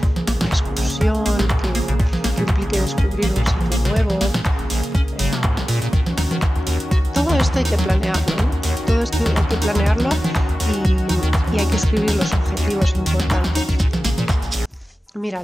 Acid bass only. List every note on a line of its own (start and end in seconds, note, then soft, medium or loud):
0.03 0.10 A#2 medium
0.27 0.32 A#3 medium
0.41 0.47 A#2 medium
0.52 0.56 A#2 medium
0.77 0.88 A#1 medium
1.01 1.09 C#4 medium
1.26 1.30 A#3 medium
1.39 1.45 A#2 medium
1.50 1.58 A#2 loud
1.75 1.79 A#3 medium
1.88 1.94 C#3 medium
1.99 2.07 A#2 medium
2.24 2.29 A#3 medium
2.38 2.44 A#2 medium
2.49 2.53 A#2 medium
2.73 2.84 A#1 medium
2.98 3.05 C#4 medium
3.23 3.27 A#3 medium
3.36 3.42 A#2 medium
3.47 3.54 A#2 loud
3.72 3.76 A#3 medium
3.85 3.91 C#3 medium
3.96 4.04 A#2 medium
4.21 4.25 A#3 medium
4.34 4.40 A#2 medium
4.45 4.50 A#2 medium
4.70 4.81 A#1 medium
4.95 5.02 C#4 medium
5.19 5.34 C#3 medium
5.33 5.45 B2 medium
5.44 5.59 G#2 loud
5.57 5.63 A#3 medium
5.68 5.79 A#2 loud
5.82 5.88 A#2 medium
5.93 6.00 D#3 medium
6.17 6.22 D#4 medium
6.31 6.37 D#3 medium
6.42 6.47 D#3 medium
6.67 6.78 D#2 medium
6.91 6.99 F#4 medium
7.16 7.20 D#4 medium
7.29 7.35 D#3 medium
7.40 7.48 D#3 loud
7.65 7.69 D#4 medium
7.79 7.85 F#3 medium
7.90 7.97 D#3 medium
8.14 8.19 D#4 medium
8.28 8.34 D#3 medium
8.39 8.43 D#3 medium
8.63 8.75 D#2 medium
8.88 8.95 F#4 medium
9.13 9.17 D#4 medium
9.26 9.32 D#3 medium
9.37 9.45 D#3 loud
9.62 9.66 D#4 medium
9.75 9.81 F#3 medium
9.86 9.94 D#3 medium
10.11 10.15 D#4 medium
10.24 10.31 D#3 medium
10.36 10.40 D#3 medium
10.60 10.71 D#2 medium
10.85 10.92 F#4 medium
11.09 11.14 D#4 medium
11.23 11.29 D#3 medium
11.34 11.41 D#3 loud
11.59 11.63 D#4 medium
11.72 11.78 F#3 medium
11.83 11.91 D#3 medium
12.08 12.12 D#4 medium
12.21 12.27 D#3 medium
12.32 12.37 D#3 medium
12.57 12.68 D#2 medium
12.81 12.89 F#4 medium
13.06 13.13 D#3 medium
13.20 13.26 D#2 medium
13.31 13.38 D#4 loud
13.55 13.63 D#4 loud
13.69 13.75 D#3 medium
13.80 13.87 A#2 medium
14.04 14.09 A#3 medium
14.18 14.24 A#2 medium
14.29 14.33 A#2 medium
14.54 14.65 A#1 medium